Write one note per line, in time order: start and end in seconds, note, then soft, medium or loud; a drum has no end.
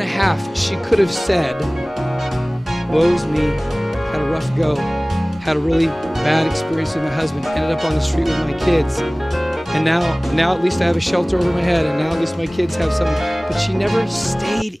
0.00 0.11 A#2 soft
0.00 0.21 A#2 medium
0.00 0.11 F3 soft
0.00 0.85 F3 soft
0.00 0.12 G#3 soft
0.00 0.85 A#3 soft
0.00 0.12 C#4 soft
0.00 0.85 C#4 soft
0.00 0.85 G#4 medium
0.00 0.85 C5 soft
0.10 0.22 G#3 medium
0.10 0.22 A#3 medium
0.10 0.23 C#4 medium
0.10 0.23 F4 medium
0.10 ride soft
0.22 0.56 G#2 medium
0.22 0.46 A#2 medium
0.22 0.47 F3 medium
0.22 0.56 F3 medium
0.22 0.47 G#3 medium
0.22 0.56 A#3 medium
0.22 0.56 C#4 medium
0.22 0.47 C#4 medium
0.22 0.56 G#4 medium
0.22 hi-hat pedal medium
0.22 ride medium
0.45 ride soft
0.56 0.91 F#2 medium
0.56 0.81 A#2 soft
0.56 0.81 F3 soft
0.56 0.80 G#3 medium
0.56 0.82 G#3 soft
0.56 0.80 C#4 medium
0.56 0.82 C#4 soft
0.56 0.80 F4 medium
0.56 0.80 A#4 medium
0.56 ride medium
0.81 0.93 F3 medium
0.81 0.93 A#3 medium
0.81 0.92 C#4 medium
0.81 0.93 G#4 medium
0.91 1.13 F2 medium
0.91 1.16 A#2 medium
0.91 1.16 F3 soft
0.91 1.16 G#3 medium
0.91 1.14 G#3 medium
0.91 1.14 C#4 medium
0.91 1.17 C#4 medium
0.91 1.14 F4 medium
0.91 1.14 A#4 medium
0.91 hi-hat pedal medium
0.91 ride medium
1.15 1.27 G#3 medium
1.15 1.26 C#4 medium
1.15 1.23 D#4 medium
1.15 1.26 F4 medium
1.15 1.23 A#4 medium
1.15 1.27 A#4 medium
1.15 1.23 C#5 medium
1.15 1.23 F#5 medium
1.15 muted upright bass stroke soft
1.26 1.61 D#2 medium
1.26 1.50 D#3 soft
1.26 1.51 A#3 soft
1.26 1.63 A#3 medium
1.26 1.51 C#4 soft
1.26 1.62 D#4 medium
1.26 1.62 F#4 medium
1.26 1.52 F#4 soft
1.26 1.62 C#5 medium
1.26 ride medium
1.62 1.83 C#2 medium
1.62 1.86 D#3 medium
1.62 1.82 F#3 medium
1.62 1.86 A#3 medium
1.62 1.83 A#3 medium
1.62 1.83 C#4 medium
1.62 1.86 C#4 medium
1.62 1.83 D#4 medium
1.62 1.83 F4 medium
1.62 1.86 F#4 medium
1.62 hi-hat pedal soft
1.62 ride medium
1.75 1.84 C#5 medium
1.84 2.54 C#4 medium
1.84 2.54 F#4 medium
1.84 2.54 A#4 medium
1.84 2.54 D#5 medium
1.84 muted upright bass stroke soft
1.96 2.30 C2 medium
1.96 2.20 D#3 soft
1.96 2.17 F#3 medium
1.96 2.17 A#3 soft
1.96 2.21 A#3 soft
1.96 2.17 C#4 soft
1.96 2.21 C#4 soft
1.96 2.17 D#4 medium
1.96 2.17 F4 medium
1.96 2.22 F#4 soft
1.96 ride medium
2.19 2.28 D#4 medium
2.19 2.27 A#4 medium
2.19 2.27 C#5 medium
2.19 2.28 F#5 medium
2.30 2.65 B1 medium
2.30 2.55 D#3 medium
2.30 2.55 A#3 medium
2.30 2.55 C#4 medium
2.30 2.55 F#4 medium
2.30 hi-hat pedal soft
2.30 ride medium
2.66 3.00 A#1 medium
2.66 2.90 A#2 soft
2.66 2.91 F3 soft
2.66 2.91 G#3 soft
2.66 2.91 C#4 medium
2.66 2.82 F4 medium
2.66 2.82 A#4 medium
2.66 2.82 C#5 medium
2.66 2.82 G#5 medium
2.66 ride medium
2.89 3.34 G#3 medium
2.89 2.96 G#3 medium
2.89 3.34 A#3 medium
2.89 2.96 A#3 medium
2.89 3.34 C#4 soft
2.89 2.96 C#4 medium
2.89 3.34 F4 medium
2.89 2.96 F4 medium
2.89 3.34 C5 medium
3.01 3.35 F#1 medium
3.01 3.25 A#2 medium
3.01 3.25 F3 medium
3.01 3.34 F3 medium
3.01 3.25 G#3 medium
3.01 3.34 A#3 medium
3.01 3.34 C#4 medium
3.01 3.26 C#4 medium
3.01 3.17 F4 medium
3.01 3.34 G#4 medium
3.01 3.17 A#4 medium
3.01 3.17 C#5 medium
3.01 3.17 G#5 medium
3.01 hi-hat pedal medium
3.01 ride medium
3.23 ride soft
3.36 3.70 F1 medium
3.36 3.60 A#2 soft
3.36 3.60 F3 soft
3.36 3.57 G#3 medium
3.36 3.61 G#3 soft
3.36 3.56 C#4 medium
3.36 3.61 C#4 soft
3.36 3.57 F4 medium
3.36 3.57 A#4 medium
3.36 ride medium
3.57 3.70 F3 medium
3.57 3.71 A#3 medium
3.57 3.69 C#4 medium
3.57 3.71 G#4 medium
3.57 snare soft
3.57 ride soft
3.70 4.05 A1 medium
3.70 3.95 A#2 medium
3.70 3.95 F3 medium
3.70 3.93 G#3 medium
3.70 3.95 G#3 medium
3.70 3.93 C#4 medium
3.70 3.95 C#4 medium
3.70 3.92 F4 medium
3.70 3.93 A#4 medium
3.70 hi-hat pedal medium
3.70 ride medium
3.93 4.41 A#3 medium
3.93 4.41 F4 medium
3.93 4.41 G#4 medium
3.93 4.41 C#5 medium
3.93 kick medium
3.93 ride medium
4.05 4.40 A#1 medium
4.05 4.29 A#2 soft
4.05 4.30 F3 soft
4.05 4.30 G#3 soft
4.05 4.30 C#4 soft
4.40 4.74 C2 medium
4.40 4.64 A#2 medium
4.40 4.65 F3 medium
4.40 4.65 G#3 medium
4.40 4.65 C#4 medium
4.40 hi-hat pedal medium
4.40 ride medium
4.62 5.08 G#3 medium
4.62 5.08 A#3 soft
4.62 5.08 C#4 soft
4.62 5.08 F4 medium
4.62 5.08 C5 soft
4.62 ride soft
4.75 5.09 C#2 medium
4.75 4.99 A#2 soft
4.75 5.00 F3 soft
4.75 5.00 G#3 medium
4.75 5.01 C#4 medium
4.75 5.29 F4 medium
4.75 5.29 A#4 medium
4.75 5.29 C#5 medium
4.75 5.29 G#5 medium
4.75 ride medium
5.10 5.44 F2 medium
5.10 5.35 A#2 medium
5.10 5.35 F3 medium
5.10 5.35 G#3 medium
5.10 5.35 C#4 medium
5.10 hi-hat pedal medium
5.10 ride medium
5.33 ride soft
5.45 5.79 D#2 medium
5.45 5.69 D#3 soft
5.45 5.69 A#3 soft
5.45 5.70 C#4 soft
5.45 5.70 F#4 soft
5.45 snare soft
5.45 ride medium
5.68 5.75 D#3 medium
5.68 5.75 A#3 medium
5.68 5.75 C#4 medium
5.68 5.75 F#4 medium
5.68 kick soft
5.80 6.14 F#2 medium
5.80 6.04 D#3 soft
5.80 6.14 F#3 medium
5.80 6.05 A#3 medium
5.80 6.05 C#4 medium
5.80 6.14 C#4 medium
5.80 6.14 D#4 medium
5.80 6.05 F#4 medium
5.80 6.14 G#4 medium
5.80 hi-hat pedal soft
5.80 ride medium
6.03 6.48 F3 medium
6.03 6.48 F#3 medium
6.03 6.48 A#3 medium
6.03 6.48 C#4 medium
6.03 6.48 D#4 medium
6.03 ride soft
6.15 6.49 A#2 medium
6.15 6.39 D#3 soft
6.15 6.39 F#3 medium
6.15 6.40 A#3 soft
6.15 6.40 C#4 soft
6.15 6.39 C#4 medium
6.15 6.68 D#4 medium
6.15 6.39 D#4 medium
6.15 6.40 F#4 soft
6.15 6.68 A#4 medium
6.15 6.39 A#4 medium
6.15 6.69 C#5 medium
6.15 6.68 F#5 medium
6.15 ride medium
6.40 6.52 F3 medium
6.40 6.52 A#3 medium
6.40 6.51 C#4 medium
6.40 6.52 G#4 medium
6.50 6.84 G#2 medium
6.50 6.74 D#3 medium
6.50 6.72 F#3 medium
6.50 6.75 A#3 soft
6.50 6.75 C#4 medium
6.50 6.72 C#4 medium
6.50 6.72 D#4 medium
6.50 6.75 F#4 medium
6.50 6.72 A#4 medium
6.50 hi-hat pedal soft
6.50 ride medium
6.73 6.86 F#3 medium
6.73 6.86 C#4 medium
6.73 6.86 D#4 medium
6.73 6.86 A#4 medium
6.73 ride soft
6.85 7.06 F#2 medium
6.85 7.09 D#3 soft
6.85 7.10 A#3 soft
6.85 7.22 A#3 medium
6.85 7.10 C#4 soft
6.85 7.22 D#4 medium
6.85 7.10 F#4 soft
6.85 7.22 F#4 medium
6.85 7.22 C#5 medium
6.85 ride soft
7.08 muted upright bass stroke soft
7.19 7.41 F2 medium
7.19 7.44 D#3 medium
7.19 7.44 A#3 medium
7.19 7.44 C#4 medium
7.19 7.45 F#4 medium
7.19 hi-hat pedal medium
7.19 ride medium
7.43 8.10 C#4 medium
7.43 8.09 F#4 medium
7.43 8.10 A#4 medium
7.43 8.10 D#5 medium
7.43 muted upright bass stroke soft
7.43 snare medium
7.43 ride medium
7.54 7.89 D#2 medium
7.54 7.79 D#3 soft
7.54 7.79 A#3 soft
7.54 7.79 C#4 soft
7.54 7.80 F#4 soft
7.79 7.87 D#4 medium
7.79 7.87 A#4 medium
7.79 7.87 C#5 medium
7.79 7.87 F#5 medium
7.89 8.24 C#2 medium
7.89 8.14 D#3 medium
7.89 8.14 A#3 medium
7.89 8.15 C#4 medium
7.89 8.15 F#4 medium
7.89 hi-hat pedal medium
7.89 ride medium
8.13 8.58 F#3 medium
8.13 8.58 A#3 medium
8.13 8.58 C#4 medium
8.13 8.58 D#4 medium
8.13 8.58 F4 medium
8.13 ride soft
8.25 8.59 A#1 medium
8.25 8.49 D#3 soft
8.25 8.49 A#3 medium
8.25 8.50 C#4 soft
8.25 8.41 D#4 medium
8.25 8.50 F#4 medium
8.25 8.41 A#4 medium
8.25 8.41 C#5 medium
8.25 8.41 F#5 medium
8.25 ride medium
8.48 8.60 D#3 medium
8.48 8.60 A#3 medium
8.48 8.59 C#4 medium
8.48 8.60 F#4 medium
8.60 8.95 C2 medium
8.60 8.84 D#3 medium
8.60 8.96 F#3 medium
8.60 8.81 F#3 medium
8.60 8.84 A#3 medium
8.60 8.81 A#3 medium
8.60 8.95 C#4 medium
8.60 8.81 C#4 medium
8.60 8.85 C#4 medium
8.60 8.95 D#4 medium
8.60 8.76 D#4 medium
8.60 8.81 D#4 medium
8.60 8.81 F4 medium
8.60 8.85 F#4 medium
8.60 8.96 G#4 medium
8.60 8.76 A#4 medium
8.60 8.76 C#5 medium
8.60 8.76 D#5 medium
8.60 hi-hat pedal medium
8.60 ride medium
8.95 9.30 C#2 medium
8.95 9.20 D#3 soft
8.95 9.16 F#3 soft
8.95 9.07 F#3 medium
8.95 9.16 A#3 soft
8.95 9.20 A#3 soft
8.95 9.16 C#4 soft
8.95 9.06 C#4 medium
8.95 9.20 C#4 soft
8.95 9.16 D#4 soft
8.95 9.06 D#4 medium
8.95 9.16 F4 medium
8.95 9.21 F#4 soft
8.95 9.06 A#4 medium
8.95 ride medium
9.19 9.30 F3 medium
9.19 9.30 A#3 medium
9.19 9.30 C#4 medium
9.19 9.30 G#4 medium
9.30 9.65 D#2 medium
9.30 9.55 D#3 medium
9.30 9.53 G#3 medium
9.30 9.55 A#3 medium
9.30 9.52 C#4 medium
9.30 9.55 C#4 medium
9.30 9.52 F4 medium
9.30 9.55 F#4 medium
9.30 9.52 C5 medium
9.30 hi-hat pedal soft
9.30 ride medium
9.53 9.60 F#3 medium
9.53 9.60 C#4 medium
9.53 9.60 D#4 medium
9.53 9.60 A#4 medium
9.53 ride soft
9.65 10.00 A#1 medium
9.65 9.89 A#2 soft
9.65 9.90 F3 soft
9.65 9.99 F3 medium
9.65 9.90 G#3 soft
9.65 9.99 A#3 medium
9.65 9.99 C#4 medium
9.65 9.91 C#4 soft
9.65 9.81 F4 medium
9.65 9.99 G#4 medium
9.65 9.81 A#4 medium
9.65 9.81 C#5 medium
9.65 9.81 G#5 medium
9.65 ride medium
10.00 10.35 C2 medium
10.00 10.25 A#2 medium
10.00 10.25 F3 soft
10.00 10.25 G#3 medium
10.00 10.26 C#4 medium
10.00 10.16 F4 medium
10.00 10.16 A#4 medium
10.00 10.16 C#5 medium
10.00 10.16 D#5 medium
10.00 hi-hat pedal medium
10.00 ride medium
10.23 10.90 F3 medium
10.23 10.35 G#3 soft
10.23 10.35 A#3 soft
10.23 10.90 A#3 medium
10.23 10.35 C4 soft
10.23 10.35 C#4 soft
10.23 10.91 C#4 medium
10.23 10.35 F4 medium
10.23 10.90 G#4 medium
10.23 snare medium
10.23 ride medium
10.35 10.57 C#2 medium
10.35 10.59 A#2 soft
10.35 10.60 F3 soft
10.35 10.60 G#3 soft
10.35 10.60 C#4 soft
10.58 muted upright bass stroke soft
10.70 11.05 F2 medium
10.70 10.94 A#2 medium
10.70 10.95 F3 medium
10.70 10.91 G#3 soft
10.70 10.95 G#3 medium
10.70 10.91 A#3 soft
10.70 10.91 C4 soft
10.70 10.91 C#4 soft
10.70 10.95 C#4 medium
10.70 10.92 F4 soft
10.70 hi-hat pedal soft
10.70 ride medium
10.94 ride soft
11.05 11.29 F#2 soft
11.05 11.40 F#2 medium
11.05 11.30 E3 medium
11.05 11.59 G#3 medium
11.05 11.59 A#3 soft
11.05 11.30 A#3 soft
11.05 11.59 C#4 medium
11.05 11.31 C#4 soft
11.05 11.59 E4 soft
11.05 11.59 F#4 medium
11.05 snare soft
11.05 ride medium
11.29 11.42 E3 medium
11.29 11.42 A#3 medium
11.29 11.42 C#4 medium
11.29 11.42 F#4 medium
11.29 kick soft
11.40 11.75 C#2 medium
11.40 11.65 F#2 medium
11.40 11.65 E3 medium
11.40 11.76 F#3 medium
11.40 11.66 A#3 medium
11.40 11.66 C#4 medium
11.40 11.76 C#4 medium
11.40 11.76 E4 medium
11.40 11.75 A#4 medium
11.40 hi-hat pedal soft
11.40 ride medium
11.63 ride soft
11.75 12.10 E2 medium
11.75 12.00 F#2 soft
11.75 12.01 E3 soft
11.75 11.99 G#3 medium
11.75 12.01 A#3 soft
11.75 11.99 C#4 medium
11.75 12.01 C#4 soft
11.75 11.99 E4 medium
11.75 11.99 C5 loud
11.75 ride medium
12.00 12.12 F#3 medium
12.00 12.10 C#4 medium
12.00 12.10 E4 medium
12.00 12.12 A#4 medium
12.10 12.45 F#2 medium
12.10 12.35 F#2 medium
12.10 12.35 E3 medium
12.10 12.32 G#3 medium
12.10 12.36 A#3 medium
12.10 12.32 C#4 medium
12.10 12.36 C#4 medium
12.10 12.32 E4 medium
12.10 12.32 C5 medium
12.10 hi-hat pedal soft
12.10 ride medium
12.33 ride soft
12.45 12.80 F2 medium
12.45 12.70 F3 soft
12.45 12.71 A3 soft
12.45 12.71 D#4 medium
12.45 12.71 G#4 medium
12.45 ride medium
12.69 12.81 A3 medium
12.69 12.82 D#4 medium
12.69 12.82 G#4 medium
12.69 12.81 C5 medium
12.69 snare soft
12.69 ride soft
12.81 13.15 C#2 medium
12.81 13.05 F3 medium
12.81 13.06 A3 medium
12.81 13.18 C4 medium
12.81 13.06 D#4 medium
12.81 13.17 G#4 medium
12.81 13.06 G#4 medium
12.81 13.17 A4 medium
12.81 13.17 D#5 medium
12.81 hi-hat pedal soft
12.81 ride medium
13.04 13.49 F4 medium
13.04 13.49 A4 medium
13.04 13.49 D#5 medium
13.04 13.49 G#5 medium
13.16 13.50 D#2 medium
13.16 13.41 F3 soft
13.16 13.41 A3 soft
13.16 13.41 D#4 soft
13.16 13.39 D#4 medium
13.16 13.41 G#4 medium
13.16 13.39 A4 medium
13.16 13.39 C5 medium
13.16 13.39 F5 loud
13.16 ride medium
13.41 13.52 C4 medium
13.41 13.52 G#4 medium
13.41 13.52 A4 medium
13.41 13.52 D#5 medium
13.51 13.85 G#1 medium
13.51 13.76 F3 medium
13.51 13.76 A3 medium
13.51 13.76 D#4 medium
13.51 13.63 D#4 medium
13.51 13.77 G#4 medium
13.51 13.63 A4 medium
13.51 13.63 C5 medium
13.51 13.63 F5 medium
13.51 hi-hat pedal soft
13.51 ride medium
13.74 14.20 G#3 medium
13.74 14.20 A#3 medium
13.74 14.20 C4 medium
13.74 14.20 C#4 medium
13.74 14.20 F4 medium
13.86 14.21 A#1 medium
13.86 14.10 A#2 soft
13.86 14.11 F3 medium
13.86 14.11 G#3 medium
13.86 14.12 C#4 medium
13.86 14.02 F4 medium
13.86 14.02 A#4 medium
13.86 14.02 C#5 medium
13.86 14.02 G#5 medium
13.86 ride medium
14.11 14.22 G#3 medium
14.11 14.22 A#3 medium
14.11 14.22 C#4 medium
14.11 14.22 F4 medium
14.21 14.43 F1 medium
14.21 14.46 A#2 medium
14.21 14.47 F3 medium
14.21 14.58 F3 medium
14.21 14.47 G#3 medium
14.21 14.58 A#3 medium
14.21 14.58 C#4 medium
14.21 14.47 C#4 medium
14.21 14.58 G#4 medium
14.21 hi-hat pedal medium
14.21 ride medium
14.44 14.62 G#3 medium
14.44 14.62 A#3 medium
14.44 14.62 C#4 medium
14.44 14.53 F4 medium
14.44 14.62 F4 medium
14.44 14.53 A#4 medium
14.44 14.62 C5 medium
14.44 14.53 C#5 medium
14.44 14.53 G#5 medium
14.44 muted upright bass stroke soft
14.56 14.62 G#1 medium
14.56 14.62 A#2 soft
14.56 14.62 F3 soft
14.56 14.62 G#3 soft
14.56 ride medium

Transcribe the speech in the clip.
a half, she could have said, Woe's me, had a rough go, had a really bad experience with my husband, ended up on the street with my kids. And now, now at least I have a shelter over my head, and now at least my kids have something. But she never stayed